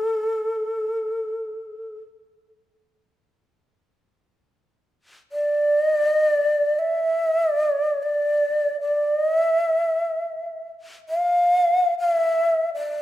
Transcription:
Already playing: A4
5.32 D5
5.82 D#5
5.96 D5
6.11 D#5
6.25 D5
6.79 E5
7.43 D#5
7.59 D5
8.03 D5
8.81 D5
9.15 D#5
9.37 E5
11.09 F5
12.00 F5
12.12 E5
12.75 D5

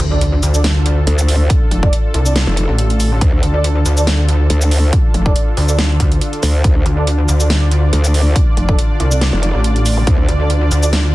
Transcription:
Already playing: D3 D4 F4 A4, impact
0.00 D2
0.11 D4 A4 D5
0.21 closed hi-hat
0.43 D2, closed hi-hat, shaker
0.54 D4 A4 D5, shaker
0.64 snare, closed hi-hat
0.86 closed hi-hat
1.07 D2, closed hi-hat
1.19 closed hi-hat, shaker
1.28 open hi-hat
1.50 kick, closed hi-hat
1.71 F1, closed hi-hat
1.83 D4 A4 D5, kick
1.93 closed hi-hat
2.14 C2, closed hi-hat
2.26 D4 A4 D5, shaker
2.36 snare, closed hi-hat
2.47 F1
2.57 closed hi-hat
2.69 A1
2.79 closed hi-hat
2.90 closed hi-hat
3.00 open hi-hat, shaker
3.21 D2, kick, closed hi-hat
3.43 D2, closed hi-hat
3.54 D4 A4 D5
3.64 closed hi-hat
3.86 D2, closed hi-hat, shaker
3.97 D4 A4 D5, shaker
4.07 snare, closed hi-hat
4.29 closed hi-hat
4.50 D2, closed hi-hat
4.61 closed hi-hat, shaker
4.71 open hi-hat
4.93 kick, closed hi-hat
5.14 F1, closed hi-hat
5.26 D4 A4 D5, kick
5.36 closed hi-hat
5.57 D2, open hi-hat
5.69 D4 A4 D5, shaker
5.79 snare, closed hi-hat
6.00 kick, closed hi-hat
6.12 closed hi-hat
6.21 closed hi-hat
6.33 closed hi-hat
6.43 D2, open hi-hat, shaker
6.64 D2 D5, kick, closed hi-hat
6.86 D2, closed hi-hat
6.97 D4 A4 D5
7.07 closed hi-hat
7.29 D2, closed hi-hat, shaker
7.40 D4 A4 D5, shaker
7.50 snare, closed hi-hat
7.71 closed hi-hat
7.93 D2, closed hi-hat
8.04 closed hi-hat, shaker
8.14 open hi-hat
8.36 kick, closed hi-hat
8.57 F1, closed hi-hat
8.69 D4 A4 D5, kick
8.79 closed hi-hat
9.00 C2, closed hi-hat
9.11 D4 A4 D5, shaker
9.21 snare, closed hi-hat
9.33 F1
9.43 closed hi-hat
9.54 A1
9.64 closed hi-hat
9.76 closed hi-hat
9.86 open hi-hat, shaker
9.97 zap
10.07 D2, kick, closed hi-hat
10.29 D2, closed hi-hat
10.40 D4 A4 D5
10.50 closed hi-hat
10.71 D2, closed hi-hat, shaker
10.83 D4 A4 D5, shaker
10.93 snare, closed hi-hat

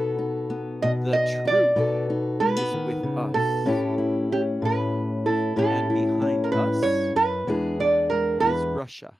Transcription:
Already playing: B2 B3 D#4 A4
0.19 D#4
0.50 B3
0.82 B2 D#5
1.13 D#5
1.45 D#4 D5
1.76 B2 B3 D#4 A4
2.10 D#4
2.40 G#3 B4
2.56 B3
2.74 D#3
3.03 C#3
3.34 B2 A4
3.65 A2 C#4 E4 G4
3.98 E4
4.32 C#4 G4
4.62 A2 B4
5.26 E4 A4
5.56 A2 C#4 E4 G4 A4
5.90 E4
6.22 C#4
6.44 A#4
6.52 A2 B4
6.83 G2 C#5
7.16 F#2 B4
7.47 E2 G#3 D4 G#4
7.80 D4 D5
8.10 G#3 A#4
8.40 E2 B4

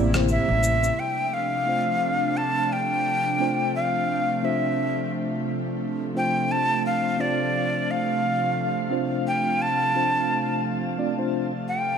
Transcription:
Already playing: A1 C3 G3 A#3 E4 G4 D5
0.14 A#3 C4 E4 G4 C5, cross-stick, low conga, shaker
0.29 E5, shaker
0.48 A1
0.63 shaker
0.84 shaker
0.98 C3 F3 A3 D4 G5
1.34 F5
1.65 A3 C4 D4 F4 C5
2.37 A5
2.73 G5
3.38 A3 C4 D4 F4 C5
3.76 F5
4.41 A3 C4 D4 F4 C5 E5
6.14 A3 C4 D4 F4 C5 G5
6.51 F5 A5
6.86 F5
7.17 A3 C4 D4 F4 C5 D5
7.91 F5
8.89 A3 C4 D4 F4 C5
9.27 G5
9.62 A5
9.94 A3 C4 D4 F4 C5
10.98 A3 C4 D4 F4 D5
11.17 A3 C4 D4 F4 C5
11.68 G5

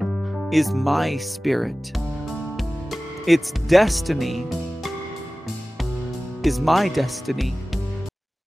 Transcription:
0.01 G2 G3
0.33 D4
0.66 G2 G4
0.98 B4
1.63 C2
1.95 D2 D3, kick, closed hi-hat
2.27 A3, closed hi-hat
2.59 D2 E4, kick, closed hi-hat
2.91 A4, cross-stick, closed hi-hat
3.24 closed hi-hat
3.56 D2, kick, closed hi-hat
3.87 E2 E3, kick, closed hi-hat
4.18 B3, cross-stick, closed hi-hat
4.51 E2 E4, closed hi-hat
4.83 G4, cross-stick, closed hi-hat
5.16 closed hi-hat
5.47 A2, closed hi-hat
5.79 B2, kick, closed hi-hat
6.13 F#3, closed hi-hat
6.44 B2 B3, kick, closed hi-hat
6.76 D#4, cross-stick, closed hi-hat
7.09 closed hi-hat
7.41 F#2, kick, closed hi-hat
7.73 G2 G3, kick, closed hi-hat

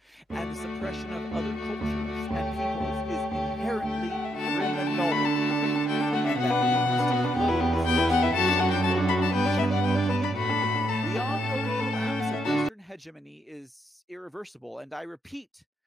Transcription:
0.30 D2 A3 F#4 D5
0.56 A3 F#4 D5
0.81 D2 A3 F#4 D5
1.07 A3 F#4 D5
1.31 D2 A3 F#4 D5
1.56 A3 F#4 D5
1.81 D2 A3 F#4 D5
2.05 A3 F#4 D5
2.30 D2 A3 G4 C#5
2.55 A3 G4 C#5
2.81 D2 A3 G4 C#5
3.05 A3 G4 C#5
3.31 D2 A3 G4 C#5
3.57 A3 G4 C#5
3.82 D2 A3 G4 G5
4.09 A3 G4 F#5
4.24 E5
4.34 D3 A3 F#4 A5
4.47 D4 A4
4.60 A3 F#4 F#5
4.73 D4 A4 G5
4.86 A3 F#4 A5
4.99 D4 A4
5.12 A3 F#4 B5
5.25 D4 A4 A5
5.37 A3 F#4
5.50 D4 A4
5.62 A3 F#4
5.75 D4 A4
5.88 A3 F#4 G5
6.01 D4 A4
6.12 A3 F#4 F#5
6.25 D4 A4 E5
6.36 B2 B3 F#4 F#5
6.50 D4 B4
6.62 B3 F#4
6.75 D4 B4
6.87 B3 F#4
6.99 D4 B4
7.11 B3 F#4
7.24 D4 B4
7.35 E2 B3 G4
7.48 E4 B4
7.60 B3 G4
7.73 E4 B4
7.85 B3 G4 G5
7.97 E4 B4
8.09 B3 G4 F#5
8.22 E4 B4 E5
8.33 F#2 F#4 A4 A5
8.45 D4 F#4
8.58 F#4 A4 F#5
8.69 D4 F#4 G5
8.82 F#4 A4 A5
8.95 D4 F#4
9.07 F#4 A4 B5
9.19 D4 F#4 A5
9.32 G2 B3 B4 G5
9.45 D4 D5
9.57 B3 B4 E5
9.71 D4 D5 F#5
9.83 B3 B4 G5
9.95 D4 D5
10.09 B3 B4 A5
10.22 D4 D5 B5
10.36 A2 A3 F#4 B5
10.49 D4 A4
10.62 A3 F#4
10.75 D4 A4
10.89 A3 A4 A5
11.03 D4
11.15 A3 F#4
11.28 D4 G4
11.40 A3 A4
11.55 C#4
11.67 A3 B4
11.80 C#4 A4
11.93 A3 G5
12.07 C#4
12.20 A3 F#5
12.33 C#4 E5
12.45 D3 D4 F#4 A5

